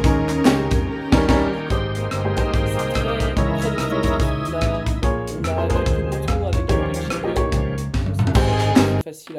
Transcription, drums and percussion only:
0.04 kick, closed hi-hat, tambourine
0.29 clap, closed hi-hat, tambourine
0.45 snare, clap, closed hi-hat, tambourine
0.71 kick, closed hi-hat, tambourine
1.12 kick, snare, crash
1.29 kick, snare, crash
1.70 kick, closed hi-hat
1.95 closed hi-hat
2.11 cross-stick, closed hi-hat
2.37 kick, closed hi-hat
2.54 kick, closed hi-hat
2.79 closed hi-hat
2.95 kick, cross-stick, closed hi-hat
3.08 cross-stick
3.20 kick, cross-stick, closed hi-hat
3.37 kick, closed hi-hat
3.62 closed hi-hat
3.78 cross-stick, closed hi-hat
4.03 kick, closed hi-hat
4.20 kick, closed hi-hat
4.45 closed hi-hat
4.61 kick, cross-stick, closed hi-hat
4.74 cross-stick
4.86 kick, closed hi-hat
5.03 kick, closed hi-hat
5.27 closed hi-hat
5.44 cross-stick, closed hi-hat
5.70 kick, closed hi-hat
5.86 kick, closed hi-hat
6.12 closed hi-hat
6.28 kick, cross-stick, closed hi-hat
6.53 kick, closed hi-hat
6.69 kick, closed hi-hat
6.94 closed hi-hat
7.10 cross-stick, closed hi-hat
7.36 kick, closed hi-hat
7.52 kick, closed hi-hat
7.78 closed hi-hat
7.94 kick, snare
8.06 high tom
8.19 mid tom
8.27 floor tom
8.35 kick, crash, tambourine
8.60 clap, closed hi-hat, tambourine
8.76 snare, clap, closed hi-hat, tambourine

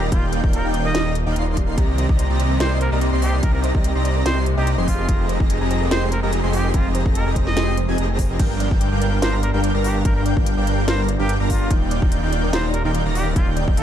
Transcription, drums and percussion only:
0.12 kick, closed hi-hat
0.33 closed hi-hat
0.44 kick
0.53 closed hi-hat
0.74 closed hi-hat
0.95 snare, closed hi-hat
1.15 closed hi-hat
1.36 closed hi-hat
1.57 kick, closed hi-hat
1.78 kick, closed hi-hat
1.98 closed hi-hat
2.09 kick
2.19 closed hi-hat
2.40 closed hi-hat
2.60 snare, closed hi-hat
2.81 closed hi-hat
3.01 closed hi-hat
3.22 open hi-hat
3.43 kick, closed hi-hat
3.64 closed hi-hat
3.75 kick
3.84 closed hi-hat
4.05 closed hi-hat
4.26 snare, closed hi-hat
4.46 closed hi-hat
4.67 closed hi-hat
4.88 kick, open hi-hat
5.09 kick, closed hi-hat
5.29 closed hi-hat
5.40 kick
5.50 closed hi-hat
5.71 closed hi-hat
5.91 snare, closed hi-hat
6.12 closed hi-hat
6.33 closed hi-hat
6.53 open hi-hat
6.74 kick, closed hi-hat
6.95 closed hi-hat
7.06 kick
7.15 closed hi-hat
7.36 kick, closed hi-hat
7.47 snare
7.57 snare, closed hi-hat
7.77 closed hi-hat
7.98 closed hi-hat
8.19 kick, open hi-hat
8.39 kick, closed hi-hat, crash
8.60 closed hi-hat
8.71 kick
8.81 closed hi-hat
9.02 closed hi-hat
9.22 snare, closed hi-hat
9.43 closed hi-hat
9.64 closed hi-hat
9.84 open hi-hat
10.05 kick, closed hi-hat
10.26 closed hi-hat
10.37 kick
10.46 closed hi-hat
10.67 closed hi-hat
10.88 snare, closed hi-hat
11.09 closed hi-hat
11.29 closed hi-hat
11.50 kick, open hi-hat
11.70 kick, closed hi-hat
11.91 closed hi-hat
12.02 kick
12.12 closed hi-hat
12.33 closed hi-hat
12.53 snare, closed hi-hat
12.74 closed hi-hat
12.95 closed hi-hat
13.15 open hi-hat
13.36 kick, closed hi-hat
13.57 closed hi-hat
13.68 kick
13.77 closed hi-hat

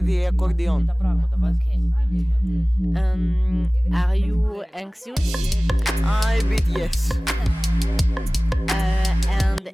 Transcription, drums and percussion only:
5.17 kick, closed hi-hat, crash
5.34 cross-stick
5.44 shaker
5.52 closed hi-hat
5.70 kick, cross-stick
5.87 clap, closed hi-hat
5.97 shaker
6.22 closed hi-hat
6.40 closed hi-hat
6.58 kick, closed hi-hat
6.76 cross-stick
6.93 closed hi-hat
7.11 kick, cross-stick
7.28 clap, closed hi-hat
7.46 kick
7.64 closed hi-hat
7.82 closed hi-hat
7.99 kick, closed hi-hat
8.17 cross-stick
8.26 shaker
8.35 closed hi-hat
8.52 kick, cross-stick
8.70 clap, closed hi-hat
8.79 shaker
9.05 closed hi-hat
9.23 closed hi-hat
9.40 kick, closed hi-hat

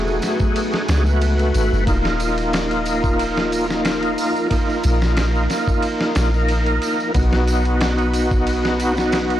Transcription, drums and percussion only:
0.07 tambourine
0.22 snare, ride, tambourine
0.39 kick, tambourine
0.56 ride, tambourine
0.73 snare, tambourine
0.88 snare, ride, tambourine
1.06 tambourine
1.21 ride, tambourine
1.39 ride, tambourine
1.54 ride, tambourine
1.74 tambourine
1.87 kick, ride, tambourine
2.05 snare, tambourine
2.20 ride, tambourine
2.38 ride, tambourine
2.53 snare, ride, tambourine
2.71 ride, tambourine
2.86 ride, tambourine
3.04 kick, tambourine
3.19 ride, tambourine
3.37 snare, tambourine
3.52 ride, tambourine
3.70 snare, tambourine
3.85 snare, ride, tambourine
4.03 ride, tambourine
4.18 open hi-hat, tambourine
4.36 tambourine
4.51 kick, ride, tambourine
4.69 tambourine
4.83 ride, tambourine
5.01 snare, tambourine
5.17 snare, ride, tambourine
5.35 tambourine
5.50 snare, ride, tambourine
5.68 kick, tambourine
5.83 ride, tambourine
6.00 snare, tambourine
6.15 snare, ride, tambourine
6.34 tambourine
6.49 ride, tambourine
6.66 ride, tambourine
6.82 ride, tambourine
7.00 tambourine
7.14 kick, ride, tambourine
7.33 snare, tambourine
7.47 ride, tambourine
7.65 ride, tambourine
7.81 snare, ride, tambourine
7.98 ride, tambourine
8.13 ride, tambourine
8.31 kick, tambourine
8.47 ride, tambourine
8.64 snare, tambourine
8.80 ride, tambourine
8.97 snare, tambourine
9.12 snare, ride, tambourine
9.30 ride, tambourine

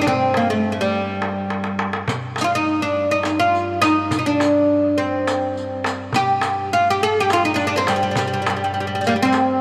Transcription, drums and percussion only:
0.07 darbuka dum
0.34 darbuka tek
0.49 darbuka ka
0.93 darbuka ka
1.22 darbuka tek
1.50 darbuka tek
1.64 darbuka ka
1.79 darbuka tek
1.93 darbuka ka
2.08 riq, darbuka dum
2.36 riq, darbuka tek
2.94 darbuka ka
3.23 riq, darbuka tek
3.53 riq, darbuka ka
3.82 riq, darbuka tek
3.97 darbuka ka
4.11 riq, darbuka dum
4.40 riq, darbuka tek
4.98 darbuka ka
5.27 riq, darbuka tek
5.56 riq, darbuka ka
5.84 riq, darbuka tek
5.98 darbuka ka
6.13 riq, darbuka dum
6.41 riq, darbuka tek
7.01 darbuka ka
7.30 riq, darbuka tek
7.59 riq, darbuka ka
7.87 riq, darbuka tek
8.02 darbuka ka
8.15 riq, darbuka dum
8.46 riq, darbuka tek
8.61 darbuka ka
9.04 riq, darbuka ka
9.32 riq, darbuka tek

